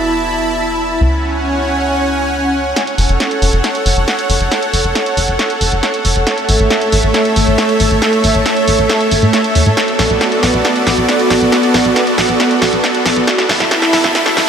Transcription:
Already playing: E1 E4 E5 A5 B5
1.01 C#2 C#4 C#5 F#5 G#5
2.76 A4 C#5 F#5, snare, closed hi-hat
2.87 closed hi-hat
2.98 F#1, open hi-hat
3.09 F#1, closed hi-hat
3.20 snare, closed hi-hat
3.31 closed hi-hat
3.42 F#1, open hi-hat
3.53 F#1, closed hi-hat
3.64 snare, closed hi-hat
3.75 closed hi-hat
3.86 F#1, open hi-hat
3.97 F#1, closed hi-hat
4.08 snare, closed hi-hat
4.19 closed hi-hat
4.30 F#1, open hi-hat
4.41 F#1, closed hi-hat
4.52 snare, closed hi-hat
4.63 closed hi-hat
4.73 F#1, open hi-hat
4.84 F#1, closed hi-hat
4.95 snare, closed hi-hat
5.06 closed hi-hat
5.17 F#1, open hi-hat
5.28 F#1, closed hi-hat
5.39 snare, closed hi-hat
5.50 closed hi-hat
5.61 F#1, open hi-hat
5.72 F#1, closed hi-hat
5.83 snare, closed hi-hat
5.94 closed hi-hat
6.05 F#1, open hi-hat
6.16 F#1, closed hi-hat
6.27 A3 C#5 E5, snare, closed hi-hat
6.38 closed hi-hat
6.49 A1, open hi-hat
6.60 A1, closed hi-hat
6.70 snare, closed hi-hat
6.81 closed hi-hat
6.92 A1, open hi-hat
7.03 A1, closed hi-hat
7.14 snare, closed hi-hat
7.25 closed hi-hat
7.36 A1, open hi-hat
7.47 A1, closed hi-hat
7.58 snare, closed hi-hat
7.69 closed hi-hat
7.80 A1, open hi-hat
7.91 A1, closed hi-hat
8.02 snare, closed hi-hat
8.13 closed hi-hat
8.24 A1, open hi-hat
8.35 A1, closed hi-hat
8.46 snare, closed hi-hat
8.57 closed hi-hat
8.68 A1, open hi-hat
8.79 A1, closed hi-hat
8.90 snare, closed hi-hat
9.01 closed hi-hat
9.11 A1, open hi-hat
9.22 A2, closed hi-hat
9.33 snare, closed hi-hat
9.44 closed hi-hat
9.55 E2, open hi-hat
9.66 A2, closed hi-hat
9.77 B3 F#4 D5, snare, closed hi-hat
9.88 closed hi-hat
9.99 B1, snare, open hi-hat
10.10 B1, closed hi-hat
10.21 snare, closed hi-hat
10.32 closed hi-hat
10.43 B1, snare, open hi-hat
10.54 B1, closed hi-hat
10.65 snare, closed hi-hat
10.76 closed hi-hat
10.87 B1, snare, open hi-hat
10.98 B1, closed hi-hat
11.09 snare, closed hi-hat
11.20 closed hi-hat
11.30 B1, snare, open hi-hat
11.41 B1, closed hi-hat
11.52 snare, closed hi-hat
11.63 closed hi-hat
11.74 B1, snare, open hi-hat
11.85 B1, closed hi-hat
11.96 snare, closed hi-hat
12.07 closed hi-hat
12.18 B1, snare, open hi-hat
12.29 B1, closed hi-hat
12.40 snare, closed hi-hat
12.51 closed hi-hat
12.62 B1, snare, open hi-hat
12.73 B1, closed hi-hat
12.84 snare, closed hi-hat
12.95 closed hi-hat
13.06 B1, snare, open hi-hat
13.16 B1, closed hi-hat
13.27 E4 E5 A5 B5, snare, closed hi-hat
13.38 snare, closed hi-hat
13.49 E1, snare, open hi-hat
13.60 E1, snare
13.71 snare, closed hi-hat
13.82 snare, closed hi-hat
13.93 E1, snare, open hi-hat
14.04 E1, snare
14.15 snare, closed hi-hat
14.26 snare, closed hi-hat
14.37 E1, snare, open hi-hat

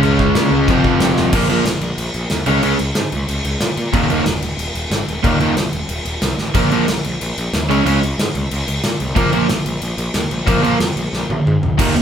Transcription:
Already playing: C#3 G#3 C#4
0.03 C#2, crash
0.19 C#2, kick
0.35 A#2, snare, crash
0.51 C#2
0.67 F1 F2 C3 F3, kick, crash
0.84 F2, kick
1.00 F1, snare, crash
1.16 D#1, snare
1.33 A#1 A#2 F3 A#3, kick, crash
1.49 A#1 A#2 F3 A#3, crash
1.64 A#1, snare, crash
1.81 A#1, crash
1.98 A#1, crash
2.14 A#1, crash
2.30 D#2, snare, crash
2.46 C#2 C#3 G#3 C#4, crash
2.63 C#2 C#3 G#3 C#4, crash
2.79 C#2, crash
2.95 G#2, snare, crash
3.12 C#2, crash
3.28 C#2, crash
3.44 C#2, crash
3.60 A#2, snare, crash
3.77 A#2, crash
3.93 D#1 D#2 A#2 D#3, kick, crash
4.09 D#1 D#2 A#2 D#3, crash
4.26 D#1, snare, crash
4.42 D#1, crash
4.58 D#1, crash
4.75 D#1, crash
4.91 G#1, snare, crash
5.08 D#1, crash
5.24 D#1 D#2 A#2 D#3, kick, crash
5.40 D#1 D#2 A#2 D#3, crash
5.56 A#1, snare, crash
5.72 D#1, crash
5.89 D#1, crash
6.05 D#1, crash
6.22 C2, snare, crash
6.38 A1, snare
6.54 A#1 A#2 F3 A#3, kick, crash
6.71 A#1 A#2 F3 A#3, crash
6.88 A#1, snare, crash
7.04 A#1, crash
7.21 A#1, crash
7.38 A#1, crash
7.53 D#2, snare, crash
7.69 C#2 C#3 G#3 C#4, crash
7.86 C#2 C#3 G#3 C#4, crash
8.02 C#2, crash
8.18 G#2, snare, crash
8.35 C#2, crash
8.51 C#2, crash
8.68 C#2, crash
8.83 A#2, snare, crash
9.00 C2, crash
9.15 A#1 A#2 F3 A#3, kick, crash
9.32 A#1 A#2 F3 A#3, crash
9.49 A#1, snare, crash
9.66 A#1, crash
9.82 A#1, crash
9.98 A#1, crash
10.14 D#2, snare, crash
10.31 A#1, crash
10.46 A#1 A#2 F3 A#3, kick, crash
10.62 A#1 A#2 F3 A#3, crash
10.80 F2, snare, crash
10.96 A#1, crash
11.13 A#1, snare
11.30 A#1, high tom
11.46 G#2, mid tom
11.62 F1, floor tom
11.78 D#1 D#2 A#2 D#3, kick, crash
11.95 D#2 A#2, crash

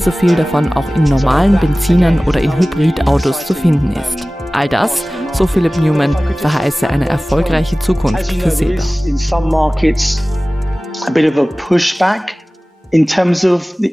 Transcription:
Already playing: G3 F4 A4 A#4 G5
0.28 shaker
0.66 kick
1.05 G1, shaker
1.84 shaker
2.22 F1, kick
2.44 C5
2.62 shaker
2.94 D5
3.00 C2
3.35 A5
3.39 shaker
3.78 kick
4.17 shaker
4.95 shaker
5.34 F1, kick
5.73 shaker
6.12 C2
6.51 shaker
6.90 kick
7.29 F1, shaker
8.07 shaker
8.46 G1 G3
8.59 F4
8.71 A4
8.81 A#4
8.94 G5

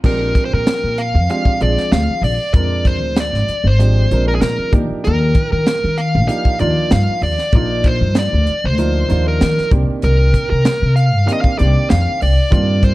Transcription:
0.04 A#1 F3 G#3 C4 D4 G4 A#4, kick, crash
0.35 kick, closed hi-hat
0.45 C5
0.53 A#2 A#4
0.67 snare, closed hi-hat
0.84 A#2
0.98 F5, closed hi-hat
1.14 F2
1.29 F3 G#3 C4 D4 G4 F5, closed hi-hat
1.45 muted upright bass stroke, kick
1.60 A#1 F3 G#3 C4 D4 G#4 D5, closed hi-hat
1.78 snare
1.92 D2 F5, snare, closed hi-hat
2.08 muted upright bass stroke
2.22 A#1 D5, open hi-hat
2.54 F2 F3 G#3 C4 D4 A#4 D5, kick, closed hi-hat
2.85 C5, kick, closed hi-hat
3.01 D2
3.16 D5, snare, closed hi-hat
3.33 G#1, snare
3.48 muted upright bass stroke, closed hi-hat
3.64 G#1 C5
3.79 F3 G#3 C4 D4 G4, closed hi-hat
4.11 A#1 F3 G#3 C4 D4 A#4, closed hi-hat
4.28 A#4
4.35 G#4
4.41 A#2 A#4, snare, closed hi-hat
4.59 muted upright bass stroke
4.71 D#2 F3 A#3 D4 D#4 G4, kick, closed hi-hat
4.90 muted upright bass stroke
5.04 D#2 A#4, closed hi-hat
5.35 kick, closed hi-hat
5.52 D#3 A#4
5.66 snare, closed hi-hat
5.84 D#3
5.98 F5, closed hi-hat
6.15 A#1
6.27 F3 A#3 D4 D#4 G4 F5, closed hi-hat
6.45 muted upright bass stroke, kick
6.59 D#2 F3 A#3 D4 D#4 F4 D5, closed hi-hat
6.91 G2 F5, snare, closed hi-hat
7.08 muted upright bass stroke
7.22 D#2 D5, open hi-hat
7.39 snare
7.52 A#1 F3 A#3 D4 D#4 F4 D5, kick, closed hi-hat
7.84 C5, kick, closed hi-hat
8.01 G2
8.15 D5, snare, closed hi-hat
8.33 D2
8.47 muted upright bass stroke, closed hi-hat
8.64 D2 C5
8.78 F3 A#3 D4 D#4 F4, closed hi-hat
9.08 D#2 F3 A#3 D4 D#4 F4, closed hi-hat
9.28 A#4
9.41 D#3, snare, closed hi-hat
9.58 muted upright bass stroke, snare
9.71 C2 D#3 A#3 C4 D4 G4, kick, closed hi-hat
9.90 muted upright bass stroke
10.02 C2 A#4, closed hi-hat
10.34 kick, closed hi-hat
10.50 C3 A#4
10.65 snare, closed hi-hat
10.82 C3
10.96 F5, closed hi-hat
11.14 G2
11.26 D#3 A#3 C4 D4 G4 F5, closed hi-hat
11.33 D#5
11.41 F5, muted upright bass stroke, kick
11.57 C2 D#3 A#3 C4 D4 G4 D5, closed hi-hat
11.90 F2 F5, snare, closed hi-hat
12.09 muted upright bass stroke
12.21 C2 D5, open hi-hat
12.50 G2 D#3 A#3 C4 D4 F4 D5, kick, closed hi-hat
12.83 C5, kick, closed hi-hat

